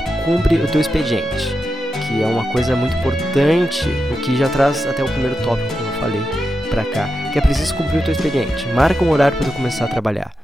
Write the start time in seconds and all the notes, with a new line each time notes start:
0.06 A1 A2 E3 A3 C#4 E4 E5
0.37 A2 A3 C#4 E4
0.53 C#5
0.67 A2 E3 A3 C#4 E4
0.99 A3 C#4 E4 C#5
1.31 G1 G3 B3 D4 G4 B4
1.62 G3 B3 D4 G4
1.93 G2 D3 G3 B3 D4 G4 F#5
2.25 G3 B3 D4 G4
2.56 E1 E2 B2 F#3 G#3 B3 E4 E5
2.87 E2 F#3 G#3 B3 E4
3.04 C#5
3.19 E2 B2 F#3 G#3 B3 E4
3.50 F#3 G#3 B3 E4
3.82 D2 D3 A3 D4 E4 B4
4.13 A3 D4 E4 A4
4.44 D3 A3 D4 E4
4.75 A3 D4 E4 C#5
5.06 A1 A2 E3 A3 C#4 E4 B4
5.37 A2 A3 C#4 E4
5.69 A2 E3 A3 C#4 E4 A4
6.00 A3 C#4 E4
6.32 G1 G3 B3 D4 G4 B4
6.63 G3 B3 D4 G4
6.94 G2 D3 G3 B3 D4 G4 F#5
7.25 G3 B3 D4 G4
7.43 E5
7.55 E1 E2 B2 F#3 G#3 B3 E4 E5, kick, open hi-hat
7.87 E2 F#3 G#3 B3 E4
8.02 C#5
8.17 E2 B2 F#3 G#3 B3 E4, snare, open hi-hat
8.48 F#3 G#3 B3 E4, kick
8.79 D2 D3 A3 D4 E4 B4, kick, open hi-hat
9.11 A3 D4 E4 A4
9.42 D3 A3 D4 E4 F#5, snare, open hi-hat
9.73 A3 D4 E4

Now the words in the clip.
cumpre o teu expediente que é uma coisa muito importante, o que já traz até o primeiro tópico, como eu falei, para cá, que é preciso cumprir o teu expediente. Marca um horário para tu começar a trabalhar.